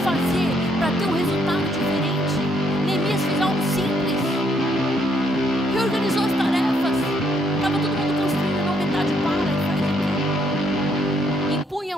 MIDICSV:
0, 0, Header, 1, 2, 480
1, 0, Start_track
1, 0, Key_signature, 1, "major"
1, 0, Tempo, 744417
1, 806, Time_signature, 4, 2, 24, 8
1, 7505, End_track
2, 0, Start_track
2, 0, Title_t, "Distorted electric guitar"
2, 0, Program_c, 0, 30
2, 0, Note_on_c, 0, 48, 85
2, 0, Note_on_c, 0, 53, 60
2, 0, Note_on_c, 0, 57, 66
2, 0, Note_on_c, 0, 60, 78
2, 74, Note_off_c, 0, 48, 0
2, 82, Note_on_c, 0, 48, 75
2, 84, Note_off_c, 0, 53, 0
2, 87, Note_off_c, 0, 57, 0
2, 92, Note_off_c, 0, 60, 0
2, 92, Note_on_c, 0, 53, 85
2, 95, Note_on_c, 0, 57, 85
2, 100, Note_on_c, 0, 60, 73
2, 195, Note_off_c, 0, 60, 0
2, 203, Note_on_c, 0, 60, 79
2, 205, Note_off_c, 0, 57, 0
2, 213, Note_on_c, 0, 57, 72
2, 214, Note_off_c, 0, 53, 0
2, 222, Note_on_c, 0, 53, 60
2, 314, Note_off_c, 0, 48, 0
2, 317, Note_on_c, 0, 41, 84
2, 321, Note_off_c, 0, 53, 0
2, 322, Note_on_c, 0, 48, 82
2, 326, Note_off_c, 0, 57, 0
2, 329, Note_on_c, 0, 53, 87
2, 331, Note_off_c, 0, 60, 0
2, 334, Note_on_c, 0, 57, 102
2, 339, Note_on_c, 0, 60, 93
2, 545, Note_off_c, 0, 48, 0
2, 552, Note_on_c, 0, 48, 66
2, 556, Note_off_c, 0, 53, 0
2, 560, Note_off_c, 0, 57, 0
2, 564, Note_on_c, 0, 53, 71
2, 566, Note_off_c, 0, 60, 0
2, 567, Note_on_c, 0, 57, 84
2, 573, Note_on_c, 0, 60, 83
2, 677, Note_off_c, 0, 60, 0
2, 685, Note_on_c, 0, 60, 78
2, 690, Note_off_c, 0, 57, 0
2, 694, Note_off_c, 0, 53, 0
2, 698, Note_on_c, 0, 57, 60
2, 702, Note_on_c, 0, 53, 63
2, 785, Note_off_c, 0, 48, 0
2, 787, Note_off_c, 0, 41, 0
2, 791, Note_off_c, 0, 60, 0
2, 798, Note_off_c, 0, 57, 0
2, 800, Note_off_c, 0, 53, 0
2, 806, Note_on_c, 0, 43, 92
2, 810, Note_on_c, 0, 50, 96
2, 814, Note_on_c, 0, 55, 102
2, 820, Note_on_c, 0, 59, 99
2, 824, Note_on_c, 0, 62, 96
2, 1039, Note_off_c, 0, 50, 0
2, 1047, Note_on_c, 0, 50, 72
2, 1051, Note_off_c, 0, 55, 0
2, 1054, Note_off_c, 0, 59, 0
2, 1054, Note_on_c, 0, 55, 78
2, 1056, Note_off_c, 0, 62, 0
2, 1061, Note_on_c, 0, 59, 87
2, 1064, Note_on_c, 0, 62, 75
2, 1151, Note_off_c, 0, 62, 0
2, 1159, Note_off_c, 0, 59, 0
2, 1159, Note_on_c, 0, 62, 72
2, 1167, Note_on_c, 0, 59, 67
2, 1177, Note_off_c, 0, 55, 0
2, 1179, Note_on_c, 0, 55, 63
2, 1269, Note_off_c, 0, 43, 0
2, 1274, Note_off_c, 0, 50, 0
2, 1277, Note_on_c, 0, 43, 96
2, 1281, Note_off_c, 0, 59, 0
2, 1282, Note_on_c, 0, 50, 101
2, 1284, Note_off_c, 0, 55, 0
2, 1287, Note_on_c, 0, 55, 88
2, 1289, Note_on_c, 0, 59, 96
2, 1291, Note_off_c, 0, 62, 0
2, 1298, Note_on_c, 0, 62, 95
2, 1517, Note_off_c, 0, 50, 0
2, 1525, Note_on_c, 0, 50, 82
2, 1526, Note_off_c, 0, 55, 0
2, 1529, Note_on_c, 0, 55, 85
2, 1530, Note_off_c, 0, 59, 0
2, 1538, Note_off_c, 0, 62, 0
2, 1538, Note_on_c, 0, 59, 98
2, 1546, Note_on_c, 0, 62, 88
2, 1762, Note_off_c, 0, 43, 0
2, 1875, Note_off_c, 0, 62, 0
2, 1883, Note_on_c, 0, 62, 65
2, 1888, Note_off_c, 0, 59, 0
2, 1895, Note_on_c, 0, 59, 69
2, 1900, Note_off_c, 0, 55, 0
2, 1903, Note_on_c, 0, 55, 54
2, 1987, Note_off_c, 0, 50, 0
2, 1995, Note_on_c, 0, 50, 82
2, 2003, Note_off_c, 0, 55, 0
2, 2006, Note_off_c, 0, 59, 0
2, 2006, Note_on_c, 0, 55, 77
2, 2007, Note_off_c, 0, 62, 0
2, 2014, Note_on_c, 0, 59, 78
2, 2015, Note_on_c, 0, 62, 94
2, 2113, Note_off_c, 0, 62, 0
2, 2121, Note_on_c, 0, 62, 75
2, 2125, Note_off_c, 0, 59, 0
2, 2133, Note_on_c, 0, 59, 68
2, 2138, Note_off_c, 0, 55, 0
2, 2140, Note_on_c, 0, 55, 62
2, 2230, Note_off_c, 0, 50, 0
2, 2238, Note_on_c, 0, 43, 91
2, 2238, Note_on_c, 0, 50, 91
2, 2241, Note_off_c, 0, 55, 0
2, 2242, Note_off_c, 0, 59, 0
2, 2244, Note_on_c, 0, 55, 87
2, 2247, Note_off_c, 0, 62, 0
2, 2250, Note_on_c, 0, 59, 97
2, 2254, Note_on_c, 0, 62, 94
2, 2476, Note_off_c, 0, 50, 0
2, 2483, Note_on_c, 0, 50, 70
2, 2490, Note_off_c, 0, 55, 0
2, 2490, Note_off_c, 0, 59, 0
2, 2490, Note_off_c, 0, 62, 0
2, 2493, Note_on_c, 0, 55, 79
2, 2497, Note_on_c, 0, 62, 86
2, 2498, Note_on_c, 0, 59, 78
2, 2593, Note_off_c, 0, 62, 0
2, 2601, Note_on_c, 0, 62, 80
2, 2604, Note_off_c, 0, 59, 0
2, 2612, Note_on_c, 0, 59, 71
2, 2617, Note_off_c, 0, 55, 0
2, 2620, Note_on_c, 0, 55, 64
2, 2708, Note_off_c, 0, 43, 0
2, 2710, Note_off_c, 0, 50, 0
2, 2710, Note_off_c, 0, 62, 0
2, 2712, Note_on_c, 0, 48, 94
2, 2716, Note_off_c, 0, 59, 0
2, 2719, Note_off_c, 0, 55, 0
2, 2721, Note_on_c, 0, 55, 99
2, 2729, Note_on_c, 0, 60, 92
2, 2732, Note_on_c, 0, 64, 99
2, 2947, Note_off_c, 0, 48, 0
2, 2954, Note_on_c, 0, 48, 65
2, 2958, Note_off_c, 0, 60, 0
2, 2959, Note_off_c, 0, 55, 0
2, 2962, Note_on_c, 0, 55, 82
2, 2966, Note_off_c, 0, 64, 0
2, 2966, Note_on_c, 0, 60, 71
2, 2974, Note_on_c, 0, 64, 82
2, 3063, Note_off_c, 0, 64, 0
2, 3071, Note_on_c, 0, 64, 72
2, 3075, Note_off_c, 0, 60, 0
2, 3083, Note_on_c, 0, 60, 66
2, 3087, Note_off_c, 0, 55, 0
2, 3090, Note_on_c, 0, 55, 60
2, 3192, Note_off_c, 0, 48, 0
2, 3199, Note_on_c, 0, 48, 96
2, 3202, Note_off_c, 0, 55, 0
2, 3205, Note_on_c, 0, 55, 98
2, 3207, Note_off_c, 0, 60, 0
2, 3212, Note_off_c, 0, 64, 0
2, 3215, Note_on_c, 0, 60, 97
2, 3220, Note_on_c, 0, 64, 95
2, 3435, Note_off_c, 0, 48, 0
2, 3443, Note_on_c, 0, 48, 86
2, 3450, Note_off_c, 0, 55, 0
2, 3450, Note_off_c, 0, 60, 0
2, 3453, Note_on_c, 0, 55, 84
2, 3456, Note_off_c, 0, 64, 0
2, 3457, Note_on_c, 0, 60, 85
2, 3464, Note_on_c, 0, 64, 96
2, 3799, Note_off_c, 0, 64, 0
2, 3807, Note_on_c, 0, 64, 74
2, 3810, Note_off_c, 0, 60, 0
2, 3818, Note_on_c, 0, 60, 70
2, 3820, Note_off_c, 0, 55, 0
2, 3823, Note_on_c, 0, 55, 65
2, 3917, Note_off_c, 0, 48, 0
2, 3925, Note_on_c, 0, 48, 70
2, 3933, Note_off_c, 0, 55, 0
2, 3935, Note_off_c, 0, 60, 0
2, 3936, Note_on_c, 0, 55, 80
2, 3940, Note_off_c, 0, 64, 0
2, 3943, Note_on_c, 0, 60, 71
2, 3948, Note_on_c, 0, 64, 83
2, 4042, Note_off_c, 0, 64, 0
2, 4050, Note_on_c, 0, 64, 76
2, 4052, Note_off_c, 0, 60, 0
2, 4060, Note_on_c, 0, 60, 73
2, 4068, Note_off_c, 0, 55, 0
2, 4070, Note_on_c, 0, 55, 65
2, 4150, Note_off_c, 0, 48, 0
2, 4158, Note_on_c, 0, 48, 79
2, 4161, Note_off_c, 0, 55, 0
2, 4163, Note_on_c, 0, 55, 91
2, 4165, Note_off_c, 0, 60, 0
2, 4168, Note_off_c, 0, 64, 0
2, 4173, Note_on_c, 0, 60, 107
2, 4176, Note_on_c, 0, 64, 98
2, 4391, Note_off_c, 0, 48, 0
2, 4399, Note_on_c, 0, 48, 79
2, 4400, Note_off_c, 0, 60, 0
2, 4404, Note_off_c, 0, 55, 0
2, 4407, Note_on_c, 0, 55, 78
2, 4408, Note_on_c, 0, 60, 79
2, 4409, Note_off_c, 0, 64, 0
2, 4417, Note_on_c, 0, 64, 84
2, 4515, Note_off_c, 0, 64, 0
2, 4522, Note_off_c, 0, 60, 0
2, 4523, Note_on_c, 0, 64, 80
2, 4530, Note_on_c, 0, 60, 68
2, 4535, Note_off_c, 0, 55, 0
2, 4537, Note_on_c, 0, 55, 61
2, 4629, Note_off_c, 0, 48, 0
2, 4631, Note_off_c, 0, 64, 0
2, 4634, Note_off_c, 0, 60, 0
2, 4634, Note_on_c, 0, 43, 88
2, 4642, Note_on_c, 0, 50, 100
2, 4644, Note_off_c, 0, 55, 0
2, 4646, Note_on_c, 0, 55, 105
2, 4650, Note_on_c, 0, 59, 95
2, 4655, Note_on_c, 0, 62, 92
2, 4873, Note_off_c, 0, 50, 0
2, 4880, Note_on_c, 0, 50, 78
2, 4888, Note_off_c, 0, 55, 0
2, 4889, Note_off_c, 0, 59, 0
2, 4890, Note_on_c, 0, 55, 82
2, 4891, Note_on_c, 0, 59, 77
2, 4893, Note_off_c, 0, 62, 0
2, 4896, Note_on_c, 0, 62, 77
2, 4996, Note_off_c, 0, 62, 0
2, 4999, Note_on_c, 0, 62, 72
2, 5006, Note_off_c, 0, 59, 0
2, 5009, Note_on_c, 0, 59, 72
2, 5014, Note_off_c, 0, 55, 0
2, 5017, Note_on_c, 0, 55, 65
2, 5124, Note_off_c, 0, 43, 0
2, 5127, Note_on_c, 0, 43, 89
2, 5128, Note_off_c, 0, 50, 0
2, 5136, Note_off_c, 0, 55, 0
2, 5136, Note_on_c, 0, 50, 98
2, 5138, Note_on_c, 0, 55, 94
2, 5141, Note_off_c, 0, 59, 0
2, 5144, Note_on_c, 0, 59, 105
2, 5146, Note_off_c, 0, 62, 0
2, 5149, Note_on_c, 0, 62, 115
2, 5352, Note_off_c, 0, 50, 0
2, 5360, Note_on_c, 0, 50, 93
2, 5368, Note_off_c, 0, 55, 0
2, 5371, Note_on_c, 0, 55, 76
2, 5375, Note_off_c, 0, 59, 0
2, 5378, Note_on_c, 0, 59, 88
2, 5380, Note_off_c, 0, 62, 0
2, 5383, Note_on_c, 0, 62, 88
2, 5724, Note_off_c, 0, 62, 0
2, 5727, Note_on_c, 0, 62, 71
2, 5737, Note_off_c, 0, 59, 0
2, 5740, Note_on_c, 0, 59, 70
2, 5746, Note_off_c, 0, 55, 0
2, 5748, Note_on_c, 0, 55, 54
2, 5839, Note_off_c, 0, 50, 0
2, 5847, Note_on_c, 0, 50, 73
2, 5857, Note_off_c, 0, 55, 0
2, 5859, Note_off_c, 0, 59, 0
2, 5860, Note_on_c, 0, 55, 82
2, 5862, Note_on_c, 0, 59, 82
2, 5866, Note_off_c, 0, 62, 0
2, 5868, Note_on_c, 0, 62, 83
2, 5965, Note_off_c, 0, 62, 0
2, 5968, Note_on_c, 0, 62, 70
2, 5970, Note_off_c, 0, 59, 0
2, 5973, Note_on_c, 0, 59, 72
2, 5980, Note_off_c, 0, 55, 0
2, 5983, Note_on_c, 0, 55, 63
2, 6080, Note_off_c, 0, 43, 0
2, 6080, Note_off_c, 0, 50, 0
2, 6082, Note_on_c, 0, 43, 98
2, 6088, Note_on_c, 0, 50, 98
2, 6089, Note_off_c, 0, 55, 0
2, 6092, Note_on_c, 0, 55, 90
2, 6093, Note_off_c, 0, 59, 0
2, 6095, Note_off_c, 0, 62, 0
2, 6095, Note_on_c, 0, 59, 98
2, 6098, Note_on_c, 0, 62, 103
2, 6305, Note_off_c, 0, 50, 0
2, 6313, Note_on_c, 0, 50, 82
2, 6319, Note_off_c, 0, 55, 0
2, 6321, Note_on_c, 0, 55, 80
2, 6323, Note_off_c, 0, 59, 0
2, 6326, Note_on_c, 0, 59, 73
2, 6329, Note_off_c, 0, 62, 0
2, 6332, Note_on_c, 0, 62, 92
2, 6433, Note_off_c, 0, 62, 0
2, 6436, Note_on_c, 0, 62, 72
2, 6445, Note_off_c, 0, 59, 0
2, 6447, Note_on_c, 0, 59, 70
2, 6450, Note_off_c, 0, 55, 0
2, 6452, Note_on_c, 0, 55, 60
2, 6546, Note_off_c, 0, 50, 0
2, 6548, Note_off_c, 0, 43, 0
2, 6550, Note_on_c, 0, 43, 98
2, 6553, Note_off_c, 0, 55, 0
2, 6555, Note_on_c, 0, 50, 91
2, 6555, Note_on_c, 0, 55, 87
2, 6560, Note_off_c, 0, 59, 0
2, 6562, Note_on_c, 0, 59, 104
2, 6567, Note_off_c, 0, 62, 0
2, 6569, Note_on_c, 0, 62, 110
2, 6784, Note_off_c, 0, 50, 0
2, 6791, Note_on_c, 0, 50, 72
2, 6793, Note_off_c, 0, 55, 0
2, 6797, Note_off_c, 0, 59, 0
2, 6801, Note_on_c, 0, 55, 82
2, 6803, Note_off_c, 0, 62, 0
2, 6804, Note_on_c, 0, 59, 74
2, 6810, Note_on_c, 0, 62, 82
2, 6911, Note_off_c, 0, 62, 0
2, 6919, Note_on_c, 0, 62, 77
2, 6922, Note_off_c, 0, 59, 0
2, 6930, Note_on_c, 0, 59, 75
2, 6933, Note_off_c, 0, 55, 0
2, 6940, Note_on_c, 0, 55, 68
2, 7025, Note_off_c, 0, 43, 0
2, 7033, Note_off_c, 0, 50, 0
2, 7033, Note_on_c, 0, 43, 89
2, 7034, Note_off_c, 0, 55, 0
2, 7041, Note_on_c, 0, 50, 91
2, 7042, Note_on_c, 0, 55, 102
2, 7045, Note_off_c, 0, 59, 0
2, 7046, Note_off_c, 0, 62, 0
2, 7053, Note_on_c, 0, 59, 91
2, 7053, Note_on_c, 0, 62, 93
2, 7271, Note_off_c, 0, 50, 0
2, 7279, Note_on_c, 0, 50, 80
2, 7280, Note_off_c, 0, 55, 0
2, 7281, Note_off_c, 0, 59, 0
2, 7288, Note_on_c, 0, 55, 83
2, 7289, Note_off_c, 0, 62, 0
2, 7289, Note_on_c, 0, 59, 91
2, 7297, Note_on_c, 0, 62, 81
2, 7505, Note_off_c, 0, 43, 0
2, 7505, Note_off_c, 0, 50, 0
2, 7505, Note_off_c, 0, 55, 0
2, 7505, Note_off_c, 0, 59, 0
2, 7505, Note_off_c, 0, 62, 0
2, 7505, End_track
0, 0, End_of_file